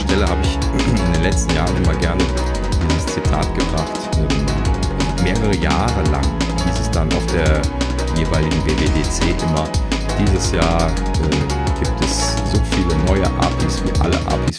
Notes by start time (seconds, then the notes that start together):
Already playing: C#2 F#3 A#3 C#4 F4 F#4 G#4 A#4 F5 G#5 A#5
0.00 snare, high bongo
0.09 G#4, snare, closed hi-hat
0.18 kick, tambourine, high bongo
0.26 A#3 C#4 F4 F#4 G#4, snare, closed hi-hat, tambourine
0.42 C#4 E4 G#4 A4 C#5, kick, closed hi-hat, high bongo
0.47 B4
0.53 closed hi-hat
0.62 A1 E4, kick, closed hi-hat, tambourine, high bongo
0.79 G#4, snare, closed hi-hat
0.88 snare, closed hi-hat, high bongo, high conga
0.95 A3 C#4 E4 G#4, closed hi-hat, tambourine
0.99 C#5
1.05 tambourine, high bongo
1.14 snare, closed hi-hat, high conga
1.23 closed hi-hat, high conga
1.32 A1, kick, closed hi-hat, tambourine, high bongo
1.49 A4, snare, closed hi-hat, high bongo
1.58 tambourine
1.66 B1 D#3 F#3 A#3 B3 C#4 F#4 D#5 A#5 B5, closed hi-hat, tambourine
1.76 snare, high bongo
1.82 D#3 F#3 A#3 B3 C#4, kick, closed hi-hat
1.87 C#4
1.93 closed hi-hat, high bongo
2.02 B1 D#4, kick, closed hi-hat, tambourine
2.20 F#4, snare, closed hi-hat, high bongo
2.28 snare, closed hi-hat, high conga
2.35 D#3 F#3 A#3 B3, closed hi-hat, tambourine, high bongo
2.40 D#4
2.46 tambourine
2.54 F#1, closed hi-hat, high conga
2.63 snare, closed hi-hat, high bongo, high conga
2.72 kick, closed hi-hat, tambourine
2.81 D#2, snare, high bongo
2.90 A#4, snare, closed hi-hat
2.99 kick, tambourine
3.06 D#3 F#3 A#3 B3 C#4 F#4, snare, closed hi-hat, tambourine, high bongo
3.22 E1 E3 F#3 G#3 B3 D#4 D#5 G#5, kick, closed hi-hat
3.27 F#4
3.34 closed hi-hat
3.42 E4, kick, closed hi-hat, tambourine, high bongo
3.60 F#4, snare, closed hi-hat, high bongo
3.68 snare, closed hi-hat, high conga
3.75 G#3 B3 E4 D#5, closed hi-hat, tambourine
3.80 G#4
3.86 tambourine, high bongo
3.95 snare, closed hi-hat, high conga
4.03 closed hi-hat, high bongo, high conga
4.13 G#1, kick, closed hi-hat, tambourine
4.30 G#4, snare, closed hi-hat, high bongo
4.39 tambourine
4.47 G#3 B3 D#4 E4 F#4, closed hi-hat, tambourine, high bongo
4.57 snare
4.63 F#3 A#3 C#4 F4 F5 A#5, kick, closed hi-hat
4.68 G#4
4.74 closed hi-hat, high bongo
4.83 F#1 F4, kick, closed hi-hat, tambourine
4.91 high bongo
5.00 F#4, snare, closed hi-hat
5.09 snare, closed hi-hat, high conga
5.16 F#3 A#3 C#4 F5, closed hi-hat, tambourine, high bongo
5.20 A#4
5.27 tambourine
5.35 closed hi-hat, high bongo, high conga
5.44 closed hi-hat, high conga
5.53 C#2, kick, closed hi-hat, tambourine
5.62 snare, high bongo
5.70 G#4, snare, closed hi-hat
5.79 kick, tambourine, high bongo
5.87 A#3 C#4 F4 F#4 G#4, snare, closed hi-hat, tambourine
6.03 C#4 E4 G#4 A4 C#5, kick, closed hi-hat, high bongo
6.08 B4
6.14 closed hi-hat
6.23 A1 E4, kick, closed hi-hat, tambourine, high bongo
6.41 G#4, snare, closed hi-hat
6.49 snare, closed hi-hat, high bongo, high conga
6.56 A3 C#4 E4 G#4, closed hi-hat, tambourine
6.61 C#5
6.67 tambourine, high bongo
6.76 snare, closed hi-hat, high conga
6.84 closed hi-hat, high conga
6.93 A1, kick, closed hi-hat, tambourine, high bongo
7.11 A4, snare, closed hi-hat, high bongo
7.20 tambourine
7.27 B1 D#3 F#3 A#3 B3 C#4 F#4 D#5 A#5 B5, closed hi-hat, tambourine
7.37 snare, high bongo
7.44 D#3 F#3 A#3 B3 C#4, kick, closed hi-hat
7.48 C#4
7.55 closed hi-hat, high bongo
7.63 B1 D#4, kick, closed hi-hat, tambourine
7.81 F#4, snare, closed hi-hat, high bongo
7.90 snare, closed hi-hat, high conga
7.97 D#3 F#3 A#3 B3 D#4, closed hi-hat, tambourine, high bongo
8.07 closed hi-hat, tambourine
8.16 F#1, closed hi-hat, high conga
8.25 snare, closed hi-hat, high bongo, high conga
8.31 D#3 F#3 A#3 B3 D#5, kick, closed hi-hat, tambourine
8.36 C#4
8.43 D#2, snare, high bongo
8.51 F#1 C#4, snare, closed hi-hat
8.60 kick, tambourine
8.68 B1 C#4, snare, closed hi-hat, tambourine, high bongo
8.78 snare
8.84 E1 E3 F#3 G#3 B3 D#4 D#5 G#5, kick, closed hi-hat, crash
8.89 F#4
8.95 closed hi-hat
9.04 E4, kick, closed hi-hat, tambourine, high bongo
9.21 D#4, snare, closed hi-hat, high bongo
9.30 snare, closed hi-hat, high conga
9.37 E3 G#3 B3 D#5, closed hi-hat, tambourine
9.41 G#4
9.48 tambourine, high bongo
9.57 snare, closed hi-hat, high conga
9.65 closed hi-hat, high bongo, high conga
9.74 G#1, kick, closed hi-hat, tambourine
9.92 G#4, snare, closed hi-hat, high bongo
10.01 tambourine
10.08 G#3 B3 D#4 E4 F#4, closed hi-hat, tambourine, high bongo
10.18 snare
10.24 F#3 A#3 C#4 F4 F5 G#5 A#5, kick, closed hi-hat
10.29 G#4
10.36 closed hi-hat, high bongo
10.44 F#1 F4, kick, closed hi-hat, tambourine
10.53 high bongo
10.62 C#4, snare, closed hi-hat
10.71 snare, closed hi-hat, high conga
10.77 F#3 A#3 C#4 F4, closed hi-hat, tambourine, high bongo
10.82 A#4
10.88 tambourine
10.96 closed hi-hat, high bongo, high conga
11.06 closed hi-hat, high conga
11.14 C#2, kick, closed hi-hat, tambourine
11.23 snare, high bongo
11.32 G#4, snare, closed hi-hat
11.41 kick, tambourine, high bongo
11.49 A#3 C#4 F4 F#4 G#4, snare, closed hi-hat, tambourine
11.65 C#4 E4 G#4 A4 C#5 C#6, kick, closed hi-hat, high bongo
11.69 B4
11.76 closed hi-hat
11.84 A1 E4, kick, closed hi-hat, tambourine, high bongo
12.02 C#4, snare, closed hi-hat
12.11 snare, closed hi-hat, high bongo, high conga
12.17 C#4 E4 G#4 A4, closed hi-hat, tambourine
12.22 C#5
12.28 tambourine, high bongo
12.37 snare, closed hi-hat, high conga
12.46 closed hi-hat, high conga
12.55 A1, kick, closed hi-hat, tambourine, high bongo
12.72 A4, snare, closed hi-hat, high bongo
12.81 tambourine
12.89 B1 D#3 F#3 A#3 B3 C#4 F#4 A#4 D#5, closed hi-hat, tambourine
12.99 snare, high bongo
13.05 D#3 F#3 A#3 B3 C#4, kick, closed hi-hat
13.10 C#4
13.16 closed hi-hat, high bongo
13.25 B1 D#4, kick, closed hi-hat, tambourine
13.42 C#4, snare, closed hi-hat, high bongo
13.51 snare, closed hi-hat, high conga
13.58 D#3 F#3 A#3 B3, closed hi-hat, tambourine, high bongo
13.62 D#4
13.69 tambourine
13.77 F#1, closed hi-hat, high conga
13.86 snare, closed hi-hat, high bongo, high conga
13.95 D#2 C#4, kick, closed hi-hat, tambourine
14.04 snare, high bongo
14.13 C#4, snare, closed hi-hat
14.21 kick, tambourine
14.29 B1 D#3 F#3 A#3 B3 C#4 F#4, snare, closed hi-hat, tambourine, high bongo
14.45 G#3 B3